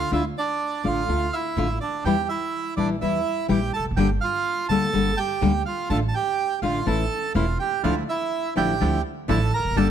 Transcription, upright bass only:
0.12 D2
0.85 A1
1.08 D2
1.56 A1
2.05 E2
2.77 A#1
3.02 E2
3.49 A#1
3.79 E1
3.85 F1
3.91 F#1
3.97 G1
4.69 D2
4.94 G1
5.42 D2
5.90 A1
6.62 A1
6.86 A1
7.35 E1
7.84 D2
8.56 A1
8.81 D2
9.29 A1
9.59 E1
9.65 F1
9.71 F#1
9.77 G1

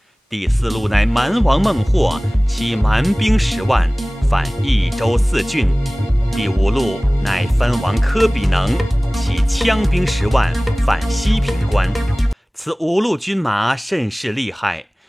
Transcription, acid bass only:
0.47 A#2
0.59 A#2
0.70 A#3
0.83 G#2
0.94 G#3
1.17 A#3
1.41 C#3
1.64 A#2
1.76 G#2
1.87 A#2
2.00 A#2
2.11 A#3
2.23 G#2
2.34 G#3
2.58 A#3
2.81 C#3
3.04 A#2
3.17 G#2
3.28 A#2
3.41 A#2
3.52 A#3
3.64 G#2
3.75 G#3
3.98 A#3
4.22 C#3
4.45 A#2
4.58 G#2
4.69 A#2
4.81 A#2
4.92 A#3
5.05 G#2
5.16 G#3
5.39 A#3
5.62 C#3
5.86 A#2
5.98 G#2
6.09 A#2
6.22 A#2
6.33 A#3
6.45 G#2
6.56 G#3
6.80 A#3
7.03 C#3
7.27 A#2
7.39 G#2
7.50 A#2
7.62 A#2
7.73 A#3
7.86 G#2
7.97 A#3
8.20 A#3
8.44 C#3
8.67 A#2
8.80 G#2
8.91 A#2
9.03 A#2
9.14 A#3
9.27 G#2
9.37 A#3
9.61 A#3
9.84 C#3
10.08 A#2
10.20 G#2
10.31 A#2
10.44 A#2
10.55 A#3
10.67 G#2
10.78 A#3
11.02 A#3
11.25 C#3
11.48 A#2
11.61 G#2
11.72 A#2
11.84 A#2
11.95 A#3
12.08 G#2
12.19 A#3

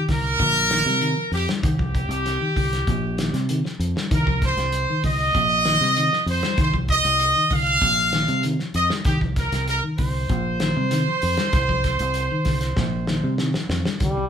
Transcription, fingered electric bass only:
0.09 C2
0.40 A#1
0.86 C3
1.32 F2
1.64 C2
2.09 C2
2.56 C2
2.87 A#1
3.33 C3
3.79 F2
4.11 C2
4.57 C2
5.04 C2
5.35 A#1
5.81 C3
6.26 F2
6.58 C2
7.05 C2
7.51 C2
7.81 A#1
8.28 C3
8.75 F2
9.05 C2
9.52 C2
9.99 C2
10.29 A#1
10.77 C3
11.23 F2
11.53 C2
12.00 C2
12.46 C2
12.77 A#1
13.24 C3
13.69 F2
14.01 C2

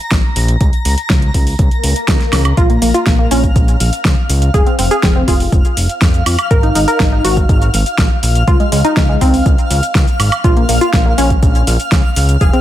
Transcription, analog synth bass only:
0.11 A#1
0.36 A#1
0.61 C#2
0.85 C#2
1.10 C#2
1.34 C#2
1.59 C#2
1.84 C#2
2.08 C#2
2.33 C#2
2.57 A#1
2.82 A#1
3.07 A#1
3.31 A#1
3.56 A#1
3.80 A#1
4.05 C#2
4.29 C#2
4.54 F1
4.79 F1
5.03 F1
5.28 F1
5.52 F1
5.77 F1
6.02 F2
6.26 F2
6.51 G#1
6.75 G#1
7.00 G#1
7.25 G#1
7.49 G#1
7.74 G#1
7.98 A#1
8.23 A#1
8.48 C#2
8.72 C#2
8.97 C#2
9.21 C#2
9.46 C#2
9.70 C#2
9.95 C#2
10.20 G#1
10.44 A#1
10.69 A#1
10.93 A#1
11.18 A#1
11.43 A#1
11.67 A#1
11.92 C#2
12.16 C#2
12.41 F1

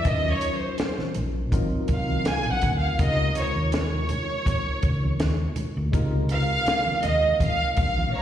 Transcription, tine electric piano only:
0.04 F#3 C#4 D#4 F4 A#4
1.51 F#3 C4 D#4 F4 A#4
2.99 C3 G#3 D#4 F4 A#4
5.92 C3 G#3 D#4 F4 A#4

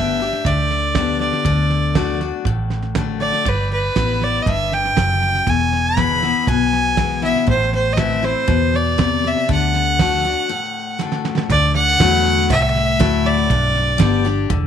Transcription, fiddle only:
Already playing: E5
0.46 D5
1.20 D5
3.21 D5
3.49 B4
3.73 B4
4.23 D5
4.42 D#5
4.48 E5
4.73 G5
5.50 G#5
5.98 B5
6.49 G#5
7.24 E5
7.49 C5
7.75 C5
7.93 D#5
7.99 E5
8.24 C5
8.75 D5
9.27 E5
9.53 F#5
11.51 D5
11.75 F#5
12.51 E5
13.27 D5

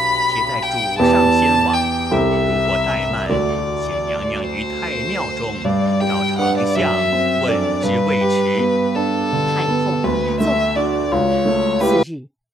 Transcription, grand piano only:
Already playing: B1 D4 G4 B4
0.99 E2 B3 G4 B4
2.11 C2 C4 G4 A4
3.29 D2 A3 F#4 A4
5.65 G2
6.02 G3
6.39 D4 B4
6.76 F#2
7.13 C4
7.48 D4 A4
7.84 G2
8.21 G4
8.58 B3
8.95 D4
9.33 D3
9.69 B3
10.04 D2
10.40 A3
10.76 D4 F#4
11.12 C#2
11.45 A3
11.81 E4 G4

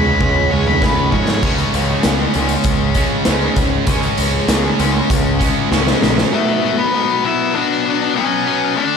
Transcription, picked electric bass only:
Already playing: C#2
0.21 C#2
0.53 C#2
0.82 C#2
1.12 G#2
1.43 C#2
1.74 C#2
2.05 C#2
2.35 C#2
2.65 C#2
3.27 C#2
3.57 C#2
3.87 C#2
4.18 C#2
4.49 C#2
4.80 C#2
5.10 C#2
5.72 C#2
6.03 A#1

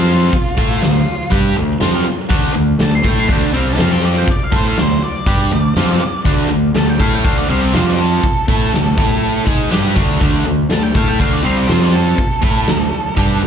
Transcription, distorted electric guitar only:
Already playing: F3 C4 F4
0.33 muted distorted electric guitar stroke
0.57 A3 E4 A4
0.82 D3 A3
1.30 G3 D4 G4
1.56 D3 A3
1.80 F3 C4 F4
2.05 muted distorted electric guitar stroke
2.29 D3 A3 D4
2.53 D3 A3
2.79 D3 A3
3.04 A3 E4 A4
3.28 D3 A3 D4
3.53 C3 G3 C4
3.77 F3 C4 F4
4.28 muted distorted electric guitar stroke
4.52 A3 E4 A4
4.77 D3 A3
5.27 G3 D4 G4
5.52 D3 A3
5.77 F3 C4 F4
6.01 muted distorted electric guitar stroke
6.25 D3 A3 D4
6.50 D3 A3
6.75 D3 A3
6.99 A3 E4 A4
7.25 D3 A3 D4
7.49 C3 G3 C4
7.73 F3 C4 F4
8.23 muted distorted electric guitar stroke
8.48 A3 E4 A4
8.72 D3 A3
8.97 A3 E4 A4
9.46 G#3 D#4 G#4
9.71 G3 D4 G4
9.96 D3 A3 D4
10.21 D3 A3 D4
10.46 D3 A3
10.70 D3 A3
10.94 A3 E4 A4
11.19 D3 A3 D4
11.43 C3 G3 C4
11.68 F3 C4 F4
12.17 muted distorted electric guitar stroke
12.41 A3 E4 A4
12.68 D3 A3
13.17 G3 D4 G4
13.42 D3 A3

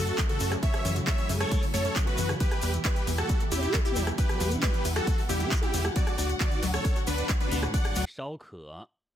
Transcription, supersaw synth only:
Already playing: F#4 A4
0.29 F#4 A4
0.63 C#5 E5
1.07 C#5 E5
1.40 A4 C#5
1.74 A4 C#5
2.07 F#4 B4
2.40 G4 B4
2.85 G4 B4
3.18 F#4 A4
3.52 E4 G4
3.85 E4 G4
4.18 G4 B4
4.62 G4 B4
4.96 F#4 A4
5.29 E4 G4
5.62 E4 G4
5.96 F#4 D5
6.40 F#4 D5
6.74 A4 C#5
7.07 D4 B4
7.41 D4 B4
7.74 D5 F#5

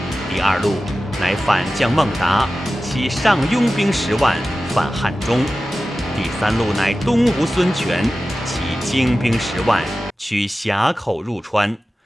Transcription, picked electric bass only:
0.12 C1
0.37 F1
0.63 C1
0.88 C1
1.14 C1
1.39 C#1
1.65 G1
2.15 C1
2.40 F1
2.66 C1
2.92 C1
3.17 C1
3.43 C#1
3.93 F1
4.19 C1
4.45 F1
4.71 C1
4.97 C1
5.23 C1
5.47 C#1
5.99 F1
6.25 C1
6.50 F1
6.77 C1
7.02 C1
7.27 C1
7.53 C#1
8.04 F1
8.30 C1
8.56 F1
8.82 C1
9.07 C1
9.33 C1
9.59 C#1
9.84 G1

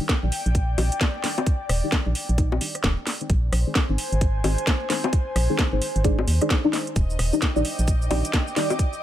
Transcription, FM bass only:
0.23 A#1
0.46 A#1
0.78 A#1
1.69 D#1
2.06 A#1
2.29 A#1
2.84 D#1
3.30 A#1
3.52 A#1
3.89 G#1
4.12 G#1
4.44 G#1
5.36 A#1
5.73 G#1
5.96 G#1
6.28 D#2
6.96 D#1
7.19 D#1
7.56 A#1
7.79 A#1
8.11 A#1

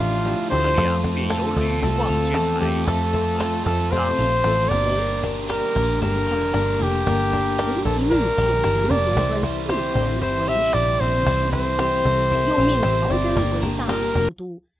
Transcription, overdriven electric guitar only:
0.00 A3 D4 E4 A4
0.24 D3 F3 A3 D4 E4 A4
0.51 A3 D4 E4 A4
0.76 F3 A3 C4 F4 A4
1.03 C4 F4 A4
1.30 F3 A3 C4 F4 A4
1.56 C4 F4 A4
1.81 A3 C4 F4 A4
2.35 F3 A3 C4 F4 A4
2.60 C4 F4 A4
2.87 F3 A3 C4 F4 A4
3.14 C4 F4 A4
3.40 F3 A3 C4 F4 A4
3.66 C4 F4 A4
3.93 A3 C4 F4 A4
4.44 F3 A3 C4 F4 A4
4.71 D4 G4 A#4
4.96 G3 D4 G4 A#4
5.24 D4 G4 A#4
5.50 G3 D4 G4 A#4
5.77 D4 G4 A#4
6.02 G3 D4 G4 A#4
6.55 G3 D4 G4 A#4
6.81 D4 G4 A#4
7.08 G3 D4 G4 A#4
7.34 D4 G4 A#4
7.61 G3 D4 G4 A#4
7.86 D4 G4 A#4
8.12 G3 D4 G4 A#4
8.64 G3 D4 G4 A#4
8.89 D4 G4 A#4
9.16 C3 E3 G3 C4 E4 C5
9.42 G3 C4 E4 C5
9.68 C3 E3 G3 C4 E4 C5
9.94 G3 C4 E4 C5
10.21 G3 C4 E4 C5
10.73 C3 E3 G3 C4 E4 C5
11.00 G3 C4 E4 C5
11.27 C3 E3 G3 C4 E4 C5
11.55 G3 C4 E4 C5
11.81 C3 E3 G3 C4 E4 C5
12.07 G3 C4 E4 C5
12.33 G3 C4 E4 C5
12.85 C3 E3 G3 C4 E4 C5
13.11 G3 C4 E4 C5
13.36 G3 D4 G4 A#4
13.61 D4 G4 A#4
13.88 G3 D4 G4 A#4
14.14 D4 G4 A#4

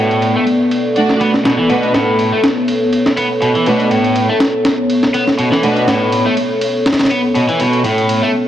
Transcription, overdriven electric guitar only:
Already playing: A2
0.36 A3
1.21 B3
1.45 B2
1.58 E3
1.70 B2
1.95 A2
2.32 A3
3.18 B3
3.42 B2
3.55 E3
3.67 B2
3.91 A2
4.29 A3
5.14 B3
5.39 B2
5.52 E3
5.63 B2
5.88 A2
6.26 A3
7.11 B3
7.36 B2
7.49 E3
7.60 B2
7.85 A2
8.23 A3

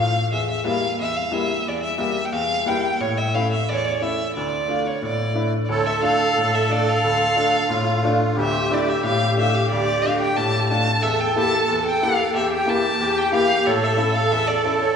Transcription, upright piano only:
Already playing: A2 F3 A3 F4
0.32 E2
0.64 G3 A#3 E4
0.99 E2
1.31 G3 A#3 E4
1.67 E2
1.98 G3 A#3 G4
2.32 E2
2.66 G3 A#3 E4
3.00 A2
3.35 A3 C#4 E4
3.69 E2
4.00 A3 C#4 E4
4.37 D2
4.68 A3 D4 F4
5.02 A2
5.34 A3 D4 E4
5.69 D2
6.01 A3 D4 F4
6.37 A2
6.69 A3 D4 F4
7.04 D2
7.36 A3 D4 F4
7.69 A2
8.03 A3 D4 F4
8.37 D2
8.70 A3 D4 E4
9.03 A2
9.37 A3 D4 F4
9.72 D2
10.05 A3 D4 F4
10.38 A2
10.70 A3 D4 F4
11.03 E2
11.36 A#3 E4 G4
11.68 E2
12.02 A#3 E4 G4
12.34 E2
12.66 A#3 E4 G4
13.00 E2
13.32 A#3 E4 G4
13.67 A2
13.97 C#4 E4 A4
14.31 E2
14.64 C#4 E4 A4

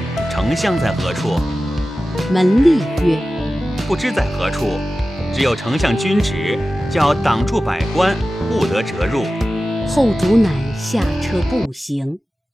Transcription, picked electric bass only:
0.18 E1
0.77 E1
1.37 D2
1.98 A1
2.98 D3
3.38 G#1
4.19 G1
5.19 E1
6.20 G1
6.60 G1
6.80 E1
7.00 E1
7.40 G#1
7.80 A1
8.41 E2
9.41 A2
9.82 F#1
11.02 E1
11.62 D2

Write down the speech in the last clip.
：“丞相在何处？”门吏曰：“不知在何处，只有丞相君旨，叫挡住百官，勿得折入。”后主乃下车步行，